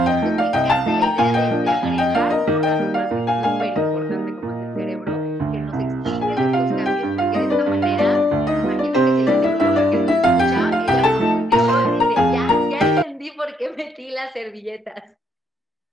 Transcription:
0.00 0.17 F2 loud
0.06 0.36 D#5 medium
0.06 0.36 G5 loud
0.22 0.39 F3 medium
0.22 0.40 A3 medium
0.22 0.40 D#4 medium
0.38 0.54 D5 medium
0.38 0.54 F5 medium
0.53 0.81 C2 medium
0.53 0.69 D#5 medium
0.53 0.70 G5 loud
0.70 1.00 F5 medium
0.70 0.95 A5 loud
0.86 1.03 F3 medium
0.86 1.04 A3 medium
0.86 1.04 D#4 medium
1.02 1.17 G5 medium
1.02 1.18 A#5 loud
1.18 1.45 A#2 loud
1.18 1.34 F5 medium
1.18 1.34 G#5 loud
1.34 1.65 D#5 medium
1.34 1.60 G5 loud
1.51 1.68 F3 medium
1.51 1.69 A#3 medium
1.51 1.69 D4 medium
1.66 1.97 F5 medium
1.66 1.97 G#5 loud
1.83 2.10 F2 medium
1.98 2.14 D#5 medium
1.98 2.14 G5 loud
2.15 2.32 F3 medium
2.15 2.33 A#3 medium
2.15 2.33 D4 medium
2.15 2.30 D5 medium
2.15 2.31 F5 loud
2.30 2.61 A#4 medium
2.30 2.56 D#5 medium
2.47 2.75 D#3 medium
2.63 2.93 D#5 medium
2.63 2.89 G5 loud
2.79 2.97 G3 medium
2.79 2.97 A#3 medium
2.79 2.97 D#4 medium
2.94 3.25 D5 medium
2.94 3.20 F5 medium
3.11 3.39 A#2 medium
3.27 3.43 F5 medium
3.27 3.42 G#5 medium
3.43 3.61 G#3 soft
3.43 3.62 A#3 soft
3.43 3.62 D4 soft
3.43 3.58 F5 medium
3.43 3.60 G#5 medium
3.60 3.76 D5 medium
3.60 3.76 F5 medium
3.76 4.04 D#3 medium
3.76 6.01 A#4 medium
3.76 6.01 D#5 medium
4.09 4.27 G3 soft
4.09 4.27 A#3 soft
4.09 4.28 D#4 soft
4.42 4.70 A#2 medium
4.75 4.93 G3 soft
4.75 4.93 A#3 soft
4.75 4.93 D#4 soft
5.07 5.35 D#3 medium
5.40 5.64 D2 medium
5.40 5.64 D3 medium
5.73 5.97 C2 medium
5.73 5.97 C3 medium
6.05 6.29 A#1 medium
6.05 6.29 A#2 medium
6.21 6.37 G#4 medium
6.21 6.38 G#5 medium
6.37 6.65 C3 medium
6.37 6.53 G4 medium
6.37 6.53 G5 medium
6.53 6.84 F4 medium
6.53 6.79 F5 medium
6.69 6.87 G3 medium
6.69 6.88 C4 medium
6.69 6.88 D#4 medium
6.86 7.17 G4 medium
6.86 7.12 G5 medium
7.03 7.30 G2 medium
7.18 7.34 F4 medium
7.18 7.34 F5 medium
7.34 7.52 G3 soft
7.34 7.52 C4 medium
7.34 7.50 D#4 medium
7.34 7.50 D#5 loud
7.50 7.81 D4 medium
7.50 7.81 B4 medium
7.50 7.76 D5 medium
7.66 7.94 G2 medium
7.82 7.98 F4 medium
7.82 7.98 F5 medium
7.98 8.16 G3 medium
7.98 8.17 B3 medium
7.98 8.14 D4 medium
7.98 8.17 F4 medium
7.98 8.13 D5 loud
8.15 8.45 D4 medium
8.15 8.45 D5 medium
8.31 8.58 D2 medium
8.47 8.77 D#4 medium
8.47 8.73 D#5 loud
8.62 8.80 G3 medium
8.62 8.81 B3 medium
8.62 8.81 F4 medium
8.79 8.95 D4 medium
8.79 8.95 D5 medium
8.94 9.22 C3 medium
8.94 9.25 C4 medium
8.94 9.25 G4 medium
8.94 9.25 C5 loud
9.27 9.45 G3 medium
9.27 9.45 A#3 medium
9.27 9.43 D4 medium
9.27 9.43 E4 medium
9.27 9.43 D5 loud
9.44 9.59 E4 medium
9.44 9.58 E5 medium
9.60 9.87 G2 medium
9.60 9.75 E4 medium
9.60 9.76 E5 loud
9.76 10.06 D4 medium
9.76 10.06 D5 loud
9.92 10.10 G3 medium
9.92 10.10 A#3 medium
9.92 10.08 E4 medium
10.08 10.24 E4 medium
10.08 10.24 E5 loud
10.24 10.51 F2 loud
10.24 10.39 F4 loud
10.24 10.40 F5 loud
10.39 10.70 G4 medium
10.39 10.65 G5 loud
10.56 10.74 F3 medium
10.56 10.74 A3 medium
10.56 10.74 D#4 medium
10.72 10.88 F4 medium
10.72 10.88 F5 loud
10.88 11.15 C2 medium
10.88 11.03 G4 medium
10.88 11.04 G5 loud
11.03 11.34 A4 medium
11.03 11.29 A5 loud
11.20 11.37 F3 medium
11.20 11.38 A3 medium
11.20 11.38 D#4 medium
11.52 11.79 A#2 loud
11.52 11.68 A#4 loud
11.52 11.68 A#5 loud
11.68 11.99 C5 medium
11.68 11.94 C6 loud
11.85 12.02 F3 medium
11.85 12.02 A#3 medium
11.85 12.03 D4 medium
12.00 12.16 A#4 medium
12.00 12.16 A#5 loud
12.16 12.44 F2 medium
12.16 12.47 G#4 medium
12.16 12.47 F5 medium
12.16 12.47 G#5 loud
12.49 12.67 F3 medium
12.49 12.67 A#3 medium
12.49 12.67 D4 medium
12.49 12.79 A#4 medium
12.49 12.80 A#5 loud
12.81 13.03 D#3 loud
12.81 12.96 G4 medium
12.81 12.97 G5 loud
12.97 13.03 F4 medium
12.97 13.03 F5 loud

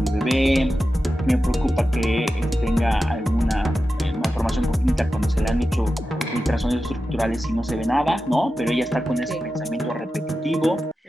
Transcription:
0.00 6.69 D#4 medium
0.00 6.70 A#4 medium
0.00 6.73 F#5 medium
0.06 0.18 C#2 medium
0.06 0.21 F#5 medium
0.06 closed hi-hat medium
0.21 low bongo medium
0.21 high woodblock medium
0.31 0.36 D#3 medium
0.31 finger snap loud
0.31 kick loud
0.31 shaker medium
0.45 0.53 D#2 loud
0.45 0.56 C#5 medium
0.45 shaker soft
0.56 0.67 D#1 medium
0.56 0.61 D#3 loud
0.56 closed hi-hat medium
0.70 0.78 D#1 medium
0.70 low bongo soft
0.70 shaker soft
0.80 kick loud
0.80 high woodblock medium
0.80 shaker medium
0.95 1.03 D#1 loud
0.95 0.98 D#3 medium
0.95 shaker soft
1.05 1.16 D#2 loud
1.05 closed hi-hat medium
1.05 low bongo medium
1.19 1.23 D#3 loud
1.19 kick medium
1.29 kick loud
1.29 shaker medium
1.44 1.52 D#1 loud
1.44 high woodblock medium
1.44 shaker soft
1.54 1.65 D#1 medium
1.54 1.59 D#3 medium
1.54 1.69 A#4 medium
1.54 closed hi-hat medium
1.54 low bongo soft
1.68 1.76 D#2 medium
1.68 closed hi-hat soft
1.79 1.84 D#3 loud
1.79 kick loud
1.79 shaker medium
1.93 low bongo medium
1.93 shaker soft
2.03 2.14 C#2 medium
2.03 closed hi-hat medium
2.03 high woodblock medium
2.18 2.21 D#3 medium
2.28 finger snap loud
2.28 kick loud
2.28 shaker medium
2.42 2.46 D#3 loud
2.42 low bongo soft
2.42 low conga medium
2.42 shaker soft
2.52 2.63 A#1 medium
2.52 2.62 A#4 medium
2.52 closed hi-hat medium
2.67 2.75 D#1 medium
2.67 2.73 A#4 medium
2.67 high woodblock medium
2.67 shaker soft
2.77 2.82 D#3 medium
2.77 kick loud
2.77 low bongo medium
2.77 shaker medium
2.91 2.99 D#1 loud
2.91 shaker soft
3.01 3.13 D#2 loud
3.01 3.06 D#3 loud
3.01 closed hi-hat medium
3.26 kick loud
3.26 low bongo soft
3.26 high woodblock medium
3.26 shaker medium
3.41 3.48 D#1 loud
3.41 3.44 D#3 medium
3.41 shaker soft
3.51 3.62 D#1 medium
3.51 closed hi-hat medium
3.65 3.73 D#2 medium
3.65 3.69 D#3 loud
3.65 closed hi-hat soft
3.65 low bongo medium
3.75 kick loud
3.75 low conga medium
3.75 shaker medium
3.90 high woodblock medium
3.90 shaker soft
4.00 4.11 C#2 medium
4.00 4.05 D#3 medium
4.00 closed hi-hat medium
4.14 low bongo soft
4.24 4.29 D#3 loud
4.24 finger snap loud
4.24 kick loud
4.24 shaker medium
4.39 4.47 D#2 loud
4.39 shaker soft
4.49 4.60 D#1 medium
4.49 closed hi-hat medium
4.49 low bongo medium
4.49 high woodblock medium
4.63 4.71 D#1 medium
4.63 4.67 D#3 medium
4.63 shaker soft
4.74 kick loud
4.74 shaker medium
4.88 4.96 D#1 loud
4.88 4.92 D#3 loud
4.88 shaker soft
4.98 5.09 D#2 loud
4.98 closed hi-hat medium
4.98 low bongo soft
5.13 kick medium
5.13 low conga medium
5.13 high woodblock medium
5.13 shaker soft
5.23 5.28 D#3 medium
5.23 kick loud
5.23 shaker medium
5.37 5.45 D#1 loud
5.37 low bongo medium
5.37 shaker soft
5.47 5.59 D#1 medium
5.47 5.52 D#3 loud
5.47 closed hi-hat medium
5.62 5.70 D#2 medium
5.62 closed hi-hat soft
5.72 kick loud
5.72 high woodblock medium
5.72 shaker medium
5.86 5.90 D#3 medium
5.86 low bongo soft
5.86 shaker soft
5.97 closed hi-hat medium
5.97 zap medium
6.11 6.15 D#3 loud
6.21 finger snap loud
6.21 low bongo medium
6.21 shaker medium
6.36 low conga medium
6.36 high woodblock medium
6.36 shaker soft
6.46 6.57 C#2 loud
6.46 6.51 D#3 medium
6.46 closed hi-hat medium
6.60 6.68 D#1 medium
6.60 closed hi-hat soft
6.60 shaker soft
6.70 10.91 D#4 medium
6.70 impact medium
6.70 shaker medium
6.85 6.88 D#3 medium
6.85 10.91 A#4 medium
6.85 low bongo soft
6.85 high woodblock medium
6.85 shaker soft
7.00 10.91 D#5 medium
7.09 7.13 D#3 medium
7.20 low bongo medium
7.20 shaker medium
7.34 shaker soft
7.44 7.49 D#3 medium
7.44 high woodblock medium
7.69 7.74 D#3 loud
7.69 low bongo soft
7.69 low conga medium
7.69 shaker medium
7.83 shaker soft
8.08 8.11 D#3 medium
8.08 low bongo medium
8.08 high woodblock medium
8.18 shaker medium
8.32 8.36 D#3 loud
8.32 shaker soft
8.57 low bongo soft
8.57 shaker soft
8.67 8.72 D#3 medium
8.67 high woodblock medium
8.67 shaker medium
8.82 shaker soft
8.92 8.97 D#3 loud
8.92 low bongo medium
9.06 low conga medium
9.16 shaker medium
9.31 9.34 D#3 medium
9.31 high woodblock medium
9.31 shaker soft
9.41 low bongo soft
9.55 9.59 D#3 loud
9.65 shaker medium
9.80 low bongo medium
9.80 shaker soft
9.90 9.95 D#3 medium
9.90 high woodblock medium
10.15 10.20 D#3 loud
10.15 shaker medium
10.29 low bongo soft
10.29 low conga medium
10.29 shaker soft
10.54 10.57 D#3 medium
10.54 high woodblock medium
10.54 shaker soft
10.64 low bongo medium
10.64 shaker medium
10.78 10.82 D#3 loud
10.78 shaker soft

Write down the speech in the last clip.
mi bebé, me preocupa que eh, tenga alguna eh, malformación congénita cuando se le han hecho ultrasonidos estructurales y no se ve nada, ¿no? Pero ella está con ese pensamiento repetitivo.